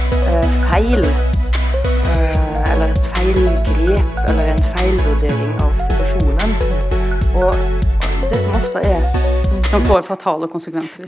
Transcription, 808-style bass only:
0.12 B1
0.43 B1
0.73 B1
1.03 B1
1.33 B1
1.84 B1
2.05 B1
2.35 A1
2.66 A1
2.96 A1
3.36 A1
3.67 A1
3.97 A1
4.28 A1
4.58 A1
4.98 A1
5.29 A2
5.59 F#1
5.90 F#1
6.20 F#1
6.61 F#1
6.91 F#1
7.21 F#1
7.52 F#1
7.82 F#1
8.33 F#2
8.53 F#1
8.84 B1
9.14 B1
9.44 B1
9.85 B1

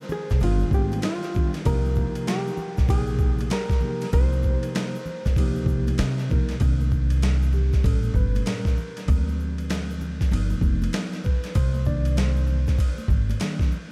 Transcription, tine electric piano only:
0.42 D#3 G3 B3 D4 F4
1.34 D#3 G3 B3 D4 F4
1.65 C3 F3 A#3 D4 G4
1.74 D#4
2.88 C3 F3 A#3 D#4 G5
3.82 C3 F3 A#3 D#4 G4
4.12 C3 F3 A#3 D4 G4
4.21 D#4
5.36 C3 F3 A#3 D#4 G4
6.30 C3 F3 A#3 D#4 A#4
6.60 D#3 A#3 D4
7.54 G4
7.84 A#2 G3 C#4 A4
8.16 B4
8.46 A#4
9.07 F3 G#3 C4
10.31 F3 B3 D#4
11.25 B4
11.55 C5
11.86 D#3 A#3 D4 D5
12.17 C5
13.41 D#3 A#3 D4

